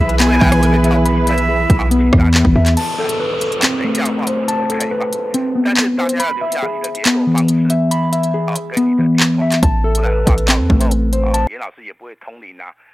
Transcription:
Already playing: E3 E4 G#4 B4 E5 B5
0.00 B1
0.09 closed hi-hat
0.20 B3 G#5, clap, closed hi-hat
0.41 B1 E3, kick
0.52 cross-stick, closed hi-hat
0.63 closed hi-hat
0.84 E5, closed hi-hat
1.06 B5, closed hi-hat
1.27 E5, closed hi-hat
1.38 closed hi-hat
1.48 G#4
1.70 B1, kick, closed hi-hat
1.91 B3, closed hi-hat
2.13 E2 E3, kick, cross-stick
2.34 clap
2.45 G#1, kick
2.56 E2 E5
2.66 clap, closed hi-hat
2.77 A5, closed hi-hat, crash, downlifter
2.99 A4
3.09 closed hi-hat
3.20 B4
3.41 closed hi-hat
3.52 closed hi-hat
3.63 C4, clap, closed hi-hat
3.84 A3
3.95 closed hi-hat
4.05 closed hi-hat
4.27 C5, closed hi-hat
4.48 A5, closed hi-hat
4.70 A4, closed hi-hat
4.80 closed hi-hat
4.91 B4
5.13 closed hi-hat
5.34 C4, closed hi-hat
5.55 B3
5.77 clap
5.98 C5
6.09 closed hi-hat
6.20 B5, closed hi-hat
6.41 E5
6.52 closed hi-hat
6.63 G#4
6.84 closed hi-hat
6.95 closed hi-hat
7.05 B3, clap, closed hi-hat
7.27 E3
7.38 closed hi-hat
7.48 closed hi-hat
7.70 E5, closed hi-hat
7.91 B5, closed hi-hat
8.12 E5, closed hi-hat
8.23 closed hi-hat
8.34 G#4
8.56 closed hi-hat
8.77 B3, closed hi-hat
8.98 E3
9.20 clap
9.41 E5
9.52 clap, closed hi-hat
9.63 A1 A5, kick, closed hi-hat
9.84 A4
9.95 closed hi-hat
10.05 B4
10.27 A1, kick, closed hi-hat
10.38 closed hi-hat
10.48 C4, clap, closed hi-hat
10.59 E2
10.70 A1 A3, kick
10.81 closed hi-hat
10.91 closed hi-hat
11.13 C5, closed hi-hat
11.34 A5, closed hi-hat

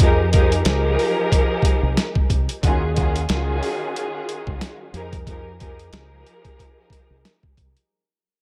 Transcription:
Already playing: F2
0.00 F3 D#4 G4 G#4 A#4, kick, closed hi-hat
0.31 F3 D#4 G4 G#4 A#4, kick, closed hi-hat
0.52 closed hi-hat
0.63 C#2 F3 D#4 G4 G#4 A#4, snare, closed hi-hat
0.99 open hi-hat
1.32 kick, closed hi-hat
1.62 kick, closed hi-hat
1.83 C2
1.97 snare, closed hi-hat
2.15 kick
2.30 C2, kick, closed hi-hat
2.49 closed hi-hat
2.63 D#2 D#3 C#4 F4 F#4 G#4, kick, closed hi-hat
2.94 D#3 C#4 F4 F#4 G#4, kick, closed hi-hat
3.16 closed hi-hat
3.28 C#2 D#3 C#4 F4 F#4 G#4, snare, closed hi-hat
3.63 open hi-hat
3.96 closed hi-hat
4.29 closed hi-hat
4.47 C#2, kick
4.61 snare, closed hi-hat
4.93 F2 F3 D#4 G4 G#4 A#4, closed hi-hat
5.12 kick, closed hi-hat
5.26 F3 D#4 G4 G#4 A#4, kick, closed hi-hat
5.58 F3 D#4 G4 G#4 A#4, kick, closed hi-hat
5.79 closed hi-hat
5.90 C#2 F3 D#4 G4 G#4 A#4, snare, closed hi-hat
6.26 closed hi-hat
6.45 kick, closed hi-hat
6.59 kick, closed hi-hat
6.90 kick, closed hi-hat
7.10 C2
7.25 snare, closed hi-hat
7.43 kick
7.57 C2, kick, closed hi-hat
7.77 closed hi-hat

